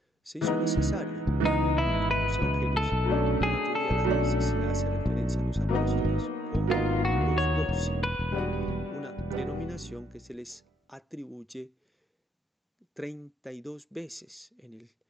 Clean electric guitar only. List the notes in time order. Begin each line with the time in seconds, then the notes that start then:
1.45 D#4
1.78 E4
2.11 B4
2.77 A4
3.43 G#4
3.75 A4
6.71 F4
7.05 F#4
7.38 C#5
8.03 B4